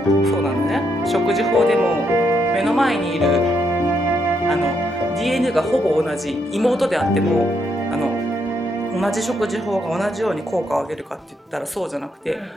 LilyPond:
<<
  \new Staff \with { instrumentName = "Felt piano" } { \time 6/8 \key g \minor \tempo 4. = 32 << { g'4. bes'4. | d''4. r4. | <g, g d' f' bes' f'' g''>2. | } \\ { g,8 d'8 f'8 d''8 bes'8 d'8 | f,8 d'8 f'8 d''8 a'8 d'8 | r2. | } >> }
  \new Staff \with { instrumentName = "Cello" } { \time 6/8 \key g \minor d'8 e'8 f'8 g'8 f'8 d'8 | f'2~ f'16 r8. | bes2. | }
  \new Staff \with { instrumentName = "String section" } { \time 6/8 \key g \minor << { <f d''>2.~ | <f d''>2. | <f' d''>2. | } \\ { bes2. | a2. | bes2. | } >> }
>>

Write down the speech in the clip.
そうなんだよね。食事法でも目の前にいる あの DNA がほぼ同じ妹であっても、あの同じ食事法が同じように効果を上げるかって言ったらそうじゃなくて、うん。